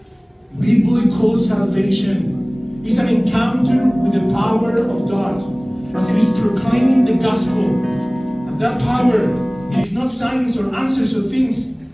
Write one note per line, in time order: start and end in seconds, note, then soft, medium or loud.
0.58 3.60 C#3 medium
0.58 3.61 G#3 medium
0.62 3.65 C#3 medium
0.62 3.62 B3 medium
0.62 3.64 F#4 medium
0.68 3.65 D#5 medium
1.00 1.38 F#3 medium
1.38 2.89 F#3 medium
1.38 2.90 B3 medium
1.38 1.75 D#4 medium
1.76 2.91 D#4 medium
2.90 4.03 F#3 medium
2.90 4.42 B3 medium
2.90 4.42 D#4 medium
3.62 6.64 C#3 medium
3.62 6.65 G#3 medium
3.66 6.69 C#3 medium
3.66 6.66 B3 medium
3.66 6.67 F#4 medium
3.72 6.69 D#5 medium
4.04 4.41 F#3 medium
4.42 5.93 F#3 medium
4.42 5.94 B3 medium
4.42 4.79 D#4 medium
4.80 5.94 D#4 medium
5.94 7.07 F#3 medium
5.94 7.46 B3 medium
5.94 7.46 D#4 medium
6.65 9.67 C#3 medium
6.65 9.68 G#3 medium
6.70 9.72 C#3 medium
6.70 9.70 B3 medium
6.70 9.71 F#4 medium
6.75 9.72 D#5 medium
7.08 7.45 F#3 medium
7.46 8.97 F#3 medium
7.46 8.98 B3 medium
7.46 7.83 D#4 medium
7.84 8.98 D#4 medium
8.97 9.84 F#3 medium
8.97 9.84 B3 medium
8.97 9.84 D#4 medium
9.69 9.84 C#3 medium
9.69 9.84 G#3 medium
9.73 9.84 C#3 medium
9.73 9.84 B3 medium
9.73 9.81 F4 medium
9.79 9.84 D#5 medium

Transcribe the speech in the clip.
Biblical salvation is an encounter with the power of God as it is proclaiming the gospel. And that power, it is not signs or answers or things